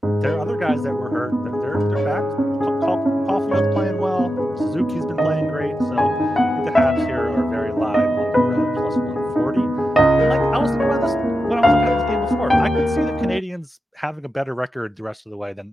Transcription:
\new Staff \with { instrumentName = "Upright piano" } { \time 4/4 \key gis \minor \tempo 4 = 72 << { r1 | cis''4 b'4 dis''4 gis''8 fis''8 | e''4. dis''8 b'2 | dis''4 cis''4 f''4 g''4 | } \\ { gis,16 b'16 gis'16 b16 gis'16 dis'16 b16 gis'16 gis,16 cis''16 gis'16 cis'16 gis'16 e'16 cis'16 gis'16 | gis,16 dis'16 gis'16 b16 gis'16 dis'16 b16 gis'16 dis16 dis'16 gis'16 b16 gis'16 dis'16 b16 gis'16 | e,16 dis'16 gis'16 b16 gis'16 dis'16 b16 gis'16 b,16 dis'16 gis'16 b16 gis'16 dis'16 b16 gis'16 | cis,16 ais'16 gis'16 ais16 gis'16 e'16 ais16 gis'16 d,16 b'16 aes'16 b16 dis,16 ais'16 dis'16 ais16 | } >> }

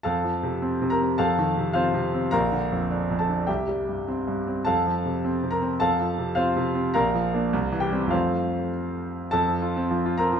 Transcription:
<<
  \new Staff \with { instrumentName = "Grand piano" } { \time 2/4 \key f \major \tempo 4 = 104 <a' f'' a''>4. <bes' bes''>8 | <a' f'' a''>4 <f' c'' f''>4 | <bes' f'' bes''>4. <a' a''>8 | <g' e'' g''>4 r4 |
<a' f'' a''>4. <bes' bes''>8 | <a' f'' a''>4 <f' c'' f''>4 | <bes' f'' bes''>4. <g' g''>8 | <f' c'' f''>4 r4 |
<a' a''>4. <bes' bes''>8 | }
  \new Staff \with { instrumentName = "Grand piano" } { \clef bass \time 2/4 \key f \major \tuplet 3/2 { f,8 f8 c8 c'8 c8 c'8 } | \tuplet 3/2 { f,8 ees8 c8 c'8 c8 c'8 } | \tuplet 3/2 { bes,,8 d8 f,8 d'8 f,8 d'8 } | \tuplet 3/2 { c,8 g8 g,8 c'8 g,8 c'8 } |
\tuplet 3/2 { f,8 f8 c8 c'8 c8 c'8 } | \tuplet 3/2 { f,8 f8 c8 c'8 c8 c'8 } | \tuplet 3/2 { bes,,8 f8 <bes d'>8 c,8 e8 <g c'>8 } | <f, f a c'>2 |
f,16 f16 f'16 c'16 f16 f'16 c'16 f16 | }
>>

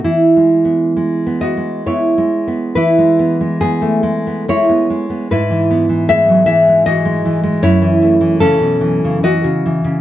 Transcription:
\new Staff \with { instrumentName = "Nylon-string guitar" } { \time 3/4 \key e \major \tempo 4 = 72 << { e'4. <fis' dis''>8 <e' cis''>4 | <e' b'>4 <b gis'>4 <e' cis''>4 | <e' b'>4 <gis' e''>8 <gis' e''>8 <fis' dis''>4 | <e' cis''>4 <cis' a'>4 <fis' dis''>4 | } \\ { \tuplet 3/2 { e8 gis8 b8 gis8 b8 gis8 b8 gis8 b8 } | e16 gis16 b16 gis8 a16 gis16 b16 gis16 b16 gis16 b16 | gis,16 e16 b16 e16 gis16 fis16 e16 gis16 e16 gis16 e16 gis16 | fis,16 e16 a16 e16 cis16 b,16 e16 cis16 e16 cis16 e16 cis16 | } >> }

